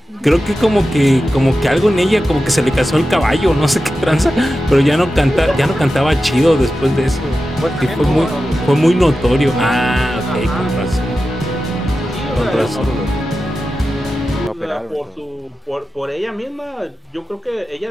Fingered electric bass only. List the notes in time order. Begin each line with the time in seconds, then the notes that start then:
0.32 E1
0.56 E1
0.80 E2
1.28 E1
1.77 E1
2.25 E1
2.50 E1
2.74 E1
3.23 E1
3.47 E1
3.73 C#2
3.96 C#2
4.20 E1
4.44 E1
4.68 E2
5.16 E1
5.65 E1
6.12 E1
6.37 E1
6.60 E1
7.08 E1
7.32 E1
7.56 C#2
7.81 C#2
8.05 B1
8.29 B1
8.53 B2
9.01 B1
9.50 B1
9.97 B1
10.22 B1
10.44 B1
10.93 B1
11.16 B1
11.41 A1
11.65 A1
11.89 G#1
12.13 G#1
12.36 G#2
12.84 G#1
13.33 G#1
13.80 G#1
14.05 G#1
14.28 G#1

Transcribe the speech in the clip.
creo que como que como que algo en ella como que se le casó el caballo no sé qué tranza pero ya no canta ya no cantaba chido después de eso Pues Sí, fue muy, nódulos, fue muy notorio. Ah, ok, Ajá. con razón. Sí. O Con sea, razón. nódulos. sí, Lo o sea, operaron, por, su, por, por ella misma, yo creo que ella